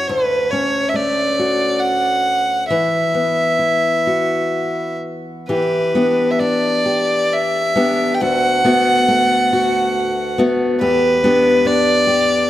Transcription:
0, 0, Header, 1, 3, 480
1, 0, Start_track
1, 0, Tempo, 873362
1, 52, Time_signature, 3, 2, 24, 8
1, 1973, Tempo, 941915
1, 2933, Tempo, 906344
1, 4373, Tempo, 873362
1, 5333, Tempo, 847458
1, 6778, End_track
2, 0, Start_track
2, 0, Title_t, "Fiddle"
2, 0, Program_c, 0, 110
2, 45, Note_on_c, 0, 71, 69
2, 278, Note_on_c, 0, 73, 67
2, 286, Note_off_c, 0, 71, 0
2, 492, Note_on_c, 0, 76, 52
2, 500, Note_off_c, 0, 73, 0
2, 528, Note_on_c, 0, 74, 70
2, 536, Note_off_c, 0, 76, 0
2, 988, Note_on_c, 0, 78, 69
2, 996, Note_off_c, 0, 74, 0
2, 1475, Note_off_c, 0, 78, 0
2, 1480, Note_on_c, 0, 76, 64
2, 2677, Note_off_c, 0, 76, 0
2, 2941, Note_on_c, 0, 71, 57
2, 3379, Note_on_c, 0, 76, 45
2, 3387, Note_off_c, 0, 71, 0
2, 3421, Note_on_c, 0, 74, 62
2, 3429, Note_off_c, 0, 76, 0
2, 3917, Note_on_c, 0, 76, 76
2, 3925, Note_off_c, 0, 74, 0
2, 4351, Note_on_c, 0, 79, 59
2, 4359, Note_off_c, 0, 76, 0
2, 4384, Note_on_c, 0, 78, 79
2, 4392, Note_off_c, 0, 79, 0
2, 5581, Note_off_c, 0, 78, 0
2, 5827, Note_on_c, 0, 71, 77
2, 6313, Note_on_c, 0, 74, 84
2, 6322, Note_off_c, 0, 71, 0
2, 6778, Note_off_c, 0, 74, 0
2, 6778, End_track
3, 0, Start_track
3, 0, Title_t, "Steel-string acoustic guitar"
3, 0, Program_c, 1, 25
3, 0, Note_on_c, 1, 61, 43
3, 0, Note_on_c, 1, 64, 46
3, 0, Note_on_c, 1, 66, 48
3, 51, Note_on_c, 1, 38, 63
3, 104, Note_off_c, 1, 64, 0
3, 287, Note_off_c, 1, 61, 0
3, 289, Note_on_c, 1, 61, 50
3, 517, Note_on_c, 1, 57, 50
3, 764, Note_off_c, 1, 66, 0
3, 766, Note_on_c, 1, 66, 51
3, 1483, Note_off_c, 1, 38, 0
3, 1486, Note_on_c, 1, 52, 57
3, 1528, Note_off_c, 1, 57, 0
3, 1533, Note_off_c, 1, 61, 0
3, 1728, Note_on_c, 1, 59, 42
3, 1972, Note_on_c, 1, 64, 44
3, 1988, Note_off_c, 1, 66, 0
3, 2218, Note_on_c, 1, 66, 42
3, 2940, Note_off_c, 1, 52, 0
3, 2942, Note_on_c, 1, 52, 56
3, 2943, Note_off_c, 1, 66, 0
3, 2946, Note_on_c, 1, 67, 46
3, 3180, Note_off_c, 1, 67, 0
3, 3183, Note_off_c, 1, 59, 0
3, 3185, Note_on_c, 1, 59, 43
3, 3186, Note_off_c, 1, 64, 0
3, 3188, Note_on_c, 1, 62, 45
3, 3191, Note_on_c, 1, 67, 48
3, 3423, Note_off_c, 1, 62, 0
3, 3426, Note_on_c, 1, 62, 47
3, 3659, Note_off_c, 1, 67, 0
3, 3665, Note_on_c, 1, 67, 48
3, 4139, Note_off_c, 1, 59, 0
3, 4141, Note_off_c, 1, 67, 0
3, 4142, Note_on_c, 1, 59, 49
3, 4145, Note_off_c, 1, 62, 0
3, 4147, Note_on_c, 1, 62, 51
3, 4150, Note_on_c, 1, 67, 52
3, 4379, Note_off_c, 1, 52, 0
3, 4380, Note_off_c, 1, 67, 0
3, 4385, Note_on_c, 1, 38, 65
3, 4388, Note_on_c, 1, 66, 57
3, 4620, Note_off_c, 1, 59, 0
3, 4622, Note_on_c, 1, 59, 49
3, 4623, Note_off_c, 1, 66, 0
3, 4624, Note_off_c, 1, 62, 0
3, 4626, Note_on_c, 1, 57, 43
3, 4630, Note_on_c, 1, 66, 52
3, 4856, Note_off_c, 1, 57, 0
3, 4862, Note_on_c, 1, 57, 51
3, 5101, Note_off_c, 1, 66, 0
3, 5108, Note_on_c, 1, 66, 54
3, 5579, Note_off_c, 1, 57, 0
3, 5581, Note_off_c, 1, 59, 0
3, 5582, Note_off_c, 1, 66, 0
3, 5584, Note_on_c, 1, 59, 53
3, 5588, Note_on_c, 1, 57, 53
3, 5591, Note_on_c, 1, 66, 59
3, 5820, Note_off_c, 1, 38, 0
3, 5822, Note_off_c, 1, 66, 0
3, 5827, Note_on_c, 1, 40, 64
3, 5830, Note_on_c, 1, 67, 57
3, 5868, Note_off_c, 1, 57, 0
3, 6059, Note_off_c, 1, 67, 0
3, 6066, Note_off_c, 1, 59, 0
3, 6068, Note_on_c, 1, 59, 52
3, 6071, Note_on_c, 1, 62, 54
3, 6076, Note_on_c, 1, 67, 59
3, 6301, Note_off_c, 1, 62, 0
3, 6303, Note_on_c, 1, 62, 57
3, 6533, Note_off_c, 1, 67, 0
3, 6540, Note_on_c, 1, 67, 58
3, 6778, Note_off_c, 1, 40, 0
3, 6778, Note_off_c, 1, 59, 0
3, 6778, Note_off_c, 1, 62, 0
3, 6778, Note_off_c, 1, 67, 0
3, 6778, End_track
0, 0, End_of_file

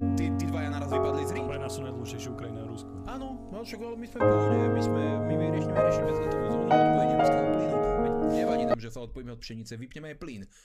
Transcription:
0, 0, Header, 1, 2, 480
1, 0, Start_track
1, 0, Tempo, 1098901
1, 1841, Tempo, 1056338
1, 1842, Time_signature, 9, 3, 24, 8
1, 2321, Tempo, 978793
1, 3281, Tempo, 1006711
1, 4001, End_track
2, 0, Start_track
2, 0, Title_t, "Grand piano"
2, 0, Program_c, 0, 0
2, 0, Control_c, 0, 64, 127
2, 0, Note_on_c, 0, 42, 39
2, 0, Note_on_c, 0, 58, 65
2, 383, Note_off_c, 0, 42, 0
2, 397, Note_on_c, 0, 66, 28
2, 400, Note_on_c, 0, 68, 32
2, 400, Note_on_c, 0, 76, 28
2, 403, Note_on_c, 0, 85, 32
2, 1110, Note_off_c, 0, 58, 0
2, 1821, Note_off_c, 0, 66, 0
2, 1823, Note_off_c, 0, 68, 0
2, 1823, Note_off_c, 0, 76, 0
2, 1824, Note_off_c, 0, 85, 0
2, 1835, Note_on_c, 0, 72, 68
2, 1839, Note_on_c, 0, 68, 50
2, 1843, Note_on_c, 0, 44, 44
2, 1850, Control_c, 0, 64, 0
2, 1923, Control_c, 0, 64, 127
2, 1967, Note_on_c, 0, 58, 35
2, 2079, Note_off_c, 0, 68, 0
2, 2085, Note_on_c, 0, 68, 35
2, 2159, Note_off_c, 0, 58, 0
2, 2209, Note_on_c, 0, 63, 34
2, 2276, Note_off_c, 0, 68, 0
2, 2334, Note_on_c, 0, 51, 31
2, 2400, Note_off_c, 0, 63, 0
2, 2461, Note_on_c, 0, 63, 33
2, 2525, Note_off_c, 0, 51, 0
2, 2559, Note_off_c, 0, 72, 0
2, 2560, Note_on_c, 0, 75, 64
2, 2566, Note_on_c, 0, 72, 53
2, 2573, Note_on_c, 0, 68, 34
2, 2645, Note_off_c, 0, 63, 0
2, 2689, Note_on_c, 0, 70, 33
2, 2759, Note_off_c, 0, 68, 0
2, 2804, Note_off_c, 0, 70, 0
2, 2806, Note_on_c, 0, 68, 36
2, 2915, Note_on_c, 0, 58, 33
2, 2993, Note_off_c, 0, 68, 0
2, 3019, Note_off_c, 0, 72, 0
2, 3020, Note_off_c, 0, 75, 0
2, 3025, Note_on_c, 0, 78, 80
2, 3027, Note_on_c, 0, 75, 57
2, 3030, Note_on_c, 0, 51, 36
2, 3109, Note_off_c, 0, 58, 0
2, 3155, Note_on_c, 0, 63, 34
2, 3228, Note_off_c, 0, 51, 0
2, 3258, Note_off_c, 0, 75, 0
2, 3263, Note_on_c, 0, 77, 63
2, 3272, Note_on_c, 0, 73, 46
2, 3274, Note_off_c, 0, 78, 0
2, 3276, Note_on_c, 0, 68, 34
2, 3351, Note_off_c, 0, 63, 0
2, 3395, Note_on_c, 0, 63, 32
2, 3470, Note_off_c, 0, 68, 0
2, 3516, Note_on_c, 0, 68, 39
2, 3591, Note_off_c, 0, 63, 0
2, 3636, Note_on_c, 0, 58, 34
2, 3711, Note_off_c, 0, 68, 0
2, 3752, Note_on_c, 0, 63, 35
2, 3832, Note_off_c, 0, 58, 0
2, 3874, Note_on_c, 0, 58, 29
2, 3949, Note_off_c, 0, 63, 0
2, 3978, Note_off_c, 0, 73, 0
2, 3984, Note_off_c, 0, 44, 0
2, 3985, Note_on_c, 0, 75, 74
2, 3993, Note_off_c, 0, 77, 0
2, 3998, Note_off_c, 0, 58, 0
2, 4001, Note_off_c, 0, 75, 0
2, 4001, End_track
0, 0, End_of_file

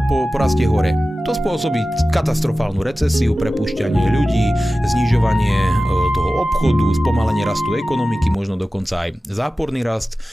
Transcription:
0, 0, Header, 1, 5, 480
1, 0, Start_track
1, 0, Tempo, 779221
1, 490, Time_signature, 4, 2, 24, 8
1, 5141, End_track
2, 0, Start_track
2, 0, Title_t, "Soft synth lead"
2, 0, Program_c, 0, 80
2, 0, Note_on_c, 0, 80, 112
2, 476, Note_on_c, 0, 78, 90
2, 485, Note_off_c, 0, 80, 0
2, 724, Note_on_c, 0, 77, 77
2, 734, Note_off_c, 0, 78, 0
2, 964, Note_off_c, 0, 77, 0
2, 967, Note_on_c, 0, 77, 80
2, 1424, Note_off_c, 0, 77, 0
2, 2430, Note_on_c, 0, 80, 95
2, 2611, Note_off_c, 0, 80, 0
2, 2623, Note_on_c, 0, 76, 61
2, 2669, Note_on_c, 0, 77, 86
2, 2679, Note_off_c, 0, 76, 0
2, 2900, Note_off_c, 0, 77, 0
2, 2909, Note_on_c, 0, 80, 92
2, 3123, Note_off_c, 0, 80, 0
2, 3147, Note_on_c, 0, 82, 104
2, 3383, Note_on_c, 0, 84, 127
2, 3392, Note_off_c, 0, 82, 0
2, 4341, Note_on_c, 0, 82, 101
2, 4350, Note_off_c, 0, 84, 0
2, 4584, Note_on_c, 0, 84, 98
2, 4593, Note_off_c, 0, 82, 0
2, 4817, Note_on_c, 0, 82, 83
2, 4827, Note_off_c, 0, 84, 0
2, 5141, Note_off_c, 0, 82, 0
2, 5141, End_track
3, 0, Start_track
3, 0, Title_t, "Tine electric piano"
3, 0, Program_c, 1, 4
3, 0, Control_c, 1, 64, 127
3, 0, Note_on_c, 1, 51, 56
3, 0, Note_on_c, 1, 56, 53
3, 0, Note_on_c, 1, 61, 58
3, 0, Note_on_c, 1, 65, 68
3, 219, Note_off_c, 1, 51, 0
3, 226, Note_off_c, 1, 56, 0
3, 231, Note_on_c, 1, 51, 65
3, 233, Note_off_c, 1, 61, 0
3, 241, Note_off_c, 1, 65, 0
3, 245, Note_on_c, 1, 56, 62
3, 258, Control_c, 1, 64, 0
3, 259, Note_on_c, 1, 61, 64
3, 275, Note_on_c, 1, 66, 80
3, 376, Control_c, 1, 64, 127
3, 1910, Note_off_c, 1, 61, 0
3, 1918, Note_off_c, 1, 66, 0
3, 1935, Note_on_c, 1, 68, 69
3, 1939, Note_on_c, 1, 60, 57
3, 2068, Note_off_c, 1, 68, 0
3, 2071, Note_off_c, 1, 60, 0
3, 2080, Note_on_c, 1, 70, 68
3, 2083, Note_on_c, 1, 61, 59
3, 2136, Note_off_c, 1, 51, 0
3, 2143, Note_off_c, 1, 56, 0
3, 2168, Note_off_c, 1, 70, 0
3, 2170, Note_off_c, 1, 61, 0
3, 2174, Note_on_c, 1, 72, 63
3, 2180, Note_on_c, 1, 63, 53
3, 2308, Note_off_c, 1, 72, 0
3, 2311, Note_off_c, 1, 63, 0
3, 2322, Note_on_c, 1, 75, 59
3, 2324, Note_on_c, 1, 66, 50
3, 2394, Note_on_c, 1, 51, 58
3, 2409, Note_on_c, 1, 56, 56
3, 2417, Control_c, 1, 64, 0
3, 2427, Note_on_c, 1, 61, 54
3, 2441, Note_on_c, 1, 65, 69
3, 2537, Control_c, 1, 64, 127
3, 2545, Note_off_c, 1, 75, 0
3, 2547, Note_off_c, 1, 66, 0
3, 4057, Note_off_c, 1, 51, 0
3, 4064, Note_off_c, 1, 56, 0
3, 4073, Note_on_c, 1, 51, 68
3, 4074, Note_off_c, 1, 61, 0
3, 4080, Note_off_c, 1, 65, 0
3, 4085, Note_on_c, 1, 56, 62
3, 4098, Control_c, 1, 64, 0
3, 4102, Note_on_c, 1, 61, 69
3, 4117, Note_on_c, 1, 65, 77
3, 4210, Control_c, 1, 64, 127
3, 5141, Note_off_c, 1, 51, 0
3, 5141, Note_off_c, 1, 56, 0
3, 5141, Note_off_c, 1, 61, 0
3, 5141, Note_off_c, 1, 65, 0
3, 5141, End_track
4, 0, Start_track
4, 0, Title_t, "Fingered electric bass"
4, 0, Program_c, 2, 33
4, 0, Note_on_c, 2, 36, 89
4, 82, Note_off_c, 2, 36, 0
4, 264, Note_on_c, 2, 39, 99
4, 636, Note_off_c, 2, 39, 0
4, 1226, Note_on_c, 2, 39, 78
4, 1332, Note_off_c, 2, 39, 0
4, 1373, Note_on_c, 2, 51, 77
4, 1630, Note_off_c, 2, 51, 0
4, 1856, Note_on_c, 2, 39, 85
4, 2036, Note_off_c, 2, 39, 0
4, 2430, Note_on_c, 2, 34, 98
4, 3115, Note_off_c, 2, 34, 0
4, 3147, Note_on_c, 2, 34, 87
4, 3625, Note_off_c, 2, 34, 0
4, 3625, Note_on_c, 2, 36, 93
4, 3921, Note_off_c, 2, 36, 0
4, 4104, Note_on_c, 2, 39, 97
4, 4477, Note_off_c, 2, 39, 0
4, 5061, Note_on_c, 2, 39, 90
4, 5141, Note_off_c, 2, 39, 0
4, 5141, End_track
5, 0, Start_track
5, 0, Title_t, "Muted fingered electric bass strokes"
5, 1711, Note_on_c, 9, 29, 49
5, 1773, Note_off_c, 9, 29, 0
5, 5141, End_track
0, 0, End_of_file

